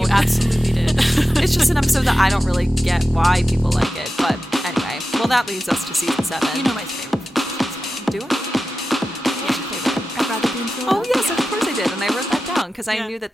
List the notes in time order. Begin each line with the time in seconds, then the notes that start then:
Already playing: D#1
0.04 shaker
0.17 closed hi-hat, shaker
0.41 closed hi-hat, shaker
0.52 shaker
0.65 closed hi-hat, shaker
0.88 closed hi-hat, shaker
0.99 shaker
1.12 closed hi-hat, shaker
1.36 closed hi-hat, shaker
1.46 shaker
1.59 closed hi-hat, shaker
1.83 closed hi-hat, shaker
1.93 shaker
2.07 closed hi-hat, shaker
2.30 closed hi-hat, shaker
2.41 shaker
2.54 closed hi-hat, shaker
2.77 closed hi-hat, shaker
2.88 shaker
3.01 closed hi-hat, shaker
3.25 closed hi-hat, shaker
3.35 shaker
3.48 closed hi-hat, shaker
3.72 closed hi-hat, shaker
3.82 kick, snare
3.95 closed hi-hat
4.06 open hi-hat
4.19 snare, closed hi-hat
4.30 kick
4.43 closed hi-hat
4.53 snare, open hi-hat
4.66 closed hi-hat
4.77 kick, snare
4.90 closed hi-hat
5.00 open hi-hat
5.14 snare, closed hi-hat
5.24 kick
5.37 closed hi-hat
5.48 open hi-hat
5.61 closed hi-hat
5.71 kick, snare
5.85 closed hi-hat
5.95 open hi-hat
6.08 snare, closed hi-hat
6.19 kick
6.32 open hi-hat
6.42 snare, open hi-hat
6.55 closed hi-hat
6.66 kick, snare
6.79 closed hi-hat
6.89 open hi-hat
7.02 closed hi-hat
7.13 kick
7.26 closed hi-hat
7.37 snare, open hi-hat
7.50 closed hi-hat
7.60 kick, snare
7.73 closed hi-hat
7.84 open hi-hat
7.97 closed hi-hat
8.08 kick
8.21 closed hi-hat
8.31 snare, open hi-hat
8.44 closed hi-hat
8.55 kick, snare
8.68 closed hi-hat
8.78 open hi-hat
8.92 snare, closed hi-hat
9.02 kick
9.15 closed hi-hat
9.26 snare, open hi-hat
9.39 closed hi-hat
9.49 kick, snare
9.62 closed hi-hat
9.73 open hi-hat
9.86 snare, closed hi-hat
9.97 kick
10.10 open hi-hat
10.20 snare, open hi-hat
10.33 closed hi-hat
10.44 kick, snare
10.57 closed hi-hat
10.67 open hi-hat
10.81 closed hi-hat
10.91 kick
11.04 closed hi-hat
11.15 snare, open hi-hat
11.28 closed hi-hat
11.38 kick, snare, shaker
11.52 closed hi-hat, shaker
11.62 snare, open hi-hat
11.75 closed hi-hat, shaker
11.86 kick, snare, shaker
11.99 closed hi-hat, shaker
12.09 snare, open hi-hat
12.22 closed hi-hat, shaker
12.33 kick, snare, shaker
12.46 closed hi-hat, shaker
12.56 snare, open hi-hat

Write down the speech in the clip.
you absolutely did. it's just an episode that I don't really get why people like it. But anyway, well, that leads us to season seven. you know my favorite from season seven. do I? What's Yeah, your you favorite? I'd rather be in oh, Philadelphia. Oh yes, of course I did, and I wrote that down because I knew that